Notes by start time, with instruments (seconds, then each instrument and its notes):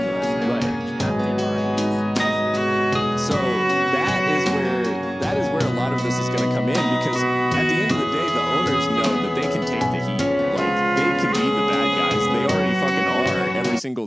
Already playing: fingered electric bass A#1, steel-string acoustic guitar F#3 C#4 G#4, felt piano A#3, tenor saxophone C#4, tonewheel organ F#4 A#4 C#5 G#5
0.03 steel-string acoustic guitar A#3
0.22 felt piano A#3, steel-string acoustic guitar G#4, closed hi-hat
0.42 steel-string acoustic guitar A#3
0.61 fingered electric bass F#1, felt piano A#3, steel-string acoustic guitar C#4, kick, closed hi-hat
0.81 steel-string acoustic guitar A#3
0.99 fingered electric bass G#1, steel-string acoustic guitar F#3, felt piano G#3, tonewheel organ B4 D#5, kick, closed hi-hat
1.19 steel-string acoustic guitar B3
1.38 felt piano G#3, steel-string acoustic guitar F#4, closed hi-hat
1.58 steel-string acoustic guitar B3
1.77 felt piano G#3, steel-string acoustic guitar D#4, closed hi-hat
1.97 steel-string acoustic guitar B3
2.15 steel-string acoustic guitar F#3, felt piano G#3, snare, closed hi-hat
2.20 tenor saxophone D#4
2.35 steel-string acoustic guitar B3
2.54 felt piano G#3, steel-string acoustic guitar F#4, tenor saxophone F#4, closed hi-hat
2.74 steel-string acoustic guitar B3
2.92 fingered electric bass E1, felt piano G#3, steel-string acoustic guitar D#4, tenor saxophone G#4, kick, closed hi-hat
3.12 steel-string acoustic guitar B3
3.30 fingered electric bass F#1, felt piano F#3, steel-string acoustic guitar F#3, tonewheel organ B4 C#5 B5, kick, closed hi-hat
3.35 tenor saxophone F#4
3.50 steel-string acoustic guitar B3
3.69 felt piano C#4, steel-string acoustic guitar F#4, closed hi-hat
3.88 steel-string acoustic guitar B3
4.07 felt piano F#3, steel-string acoustic guitar C#4, kick, closed hi-hat
4.27 steel-string acoustic guitar B3
4.45 fingered electric bass F#1, steel-string acoustic guitar F#3, felt piano F#3, tonewheel organ A#4 G#5, snare, closed hi-hat
4.65 steel-string acoustic guitar A#3
4.84 felt piano C#4, steel-string acoustic guitar G#4, closed hi-hat
5.03 steel-string acoustic guitar A#3
5.22 fingered electric bass A#1, felt piano F#3, steel-string acoustic guitar C#4, kick, closed hi-hat
5.42 steel-string acoustic guitar A#3
5.60 fingered electric bass B1, steel-string acoustic guitar B3, felt piano B3, tonewheel organ B4 D#5 B5, kick, closed hi-hat
5.80 steel-string acoustic guitar B3
5.98 felt piano B3, steel-string acoustic guitar F#4, closed hi-hat
6.18 steel-string acoustic guitar B3
6.37 felt piano B3, steel-string acoustic guitar D#4, closed hi-hat
6.56 steel-string acoustic guitar B3
6.75 steel-string acoustic guitar B3, felt piano B3, tenor saxophone D#4, snare, closed hi-hat
6.94 steel-string acoustic guitar B3
7.13 felt piano B3, steel-string acoustic guitar F#4, tenor saxophone F#4, closed hi-hat
7.33 steel-string acoustic guitar B3
7.51 fingered electric bass D#2, felt piano B3, steel-string acoustic guitar D#4, tenor saxophone F#4, kick, closed hi-hat
7.71 steel-string acoustic guitar B3
7.89 fingered electric bass E2, felt piano E3, steel-string acoustic guitar B3, tonewheel organ G#4 C#5 E5, tenor saxophone G#4, kick, closed hi-hat
8.09 steel-string acoustic guitar B3
8.28 felt piano B3, steel-string acoustic guitar G#4, closed hi-hat
8.47 steel-string acoustic guitar B3
8.66 steel-string acoustic guitar C#4, felt piano C#4, kick, closed hi-hat
8.85 steel-string acoustic guitar B3
9.04 felt piano B3, steel-string acoustic guitar B3, snare, closed hi-hat
9.24 steel-string acoustic guitar B3
9.42 felt piano C#4 C#5, steel-string acoustic guitar G#4, closed hi-hat
9.62 steel-string acoustic guitar B3
9.81 fingered electric bass B1, felt piano B3 G#5, steel-string acoustic guitar C#4, kick, closed hi-hat
10.01 steel-string acoustic guitar B3
10.19 fingered electric bass C#2, felt piano C#3, steel-string acoustic guitar F3, tenor saxophone C#4, tonewheel organ F5, kick, closed hi-hat
10.39 steel-string acoustic guitar B3
10.57 felt piano G#3, tenor saxophone F4, steel-string acoustic guitar G#4, closed hi-hat
10.77 steel-string acoustic guitar B3
10.96 felt piano C#3, steel-string acoustic guitar C#4, closed hi-hat
11.15 steel-string acoustic guitar B3
11.33 steel-string acoustic guitar F3, felt piano G#3, tenor saxophone G#4, snare, closed hi-hat
11.53 steel-string acoustic guitar B3
11.73 felt piano C#3, steel-string acoustic guitar G#4, closed hi-hat
11.92 steel-string acoustic guitar B3
12.11 fingered electric bass F1, felt piano G#3, steel-string acoustic guitar C#4, kick, closed hi-hat
12.30 steel-string acoustic guitar B3
12.48 fingered electric bass F#1, steel-string acoustic guitar F#3, felt piano F#3, tenor saxophone F#4, tonewheel organ B4 F#5 C#6, kick, closed hi-hat
12.69 steel-string acoustic guitar B3
12.88 felt piano C#4, steel-string acoustic guitar F#4, closed hi-hat
13.08 steel-string acoustic guitar B3
13.26 felt piano F#3, steel-string acoustic guitar C#4, kick, closed hi-hat
13.46 steel-string acoustic guitar B3
13.64 fingered electric bass F#1, felt piano F#3, steel-string acoustic guitar A#3, tonewheel organ A#4 F#5, snare, closed hi-hat